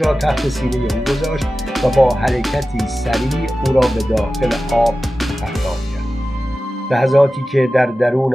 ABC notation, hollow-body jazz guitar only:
X:1
M:4/4
L:1/16
Q:1/4=174
K:Ador
V:1 name="Hollow-body jazz guitar"
[A,GBcd]3 [A,GBcd] z2 [A,GBcd]2 z2 [A,GBcd] z4 z | [A,GBce]3 [A,GBcd]3 [A,GBcd]8- [A,GBcd]2 | [B,FAd]3 [B,FAd] z2 [B,FAd]2 z2 [B,FAd] z4 z | [E,D^G^g]3 [E,DGf]3 [E,DGf]6- [E,DGf] [E,DGg] z [E,DGf] |
[A,GAcd]16- | [A,GAcd]16 |]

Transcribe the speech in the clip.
را تحت سینه او گذاشت و با حرکتی سریع او را به داخل آب پرتاب کرد. لحظاتی که در درون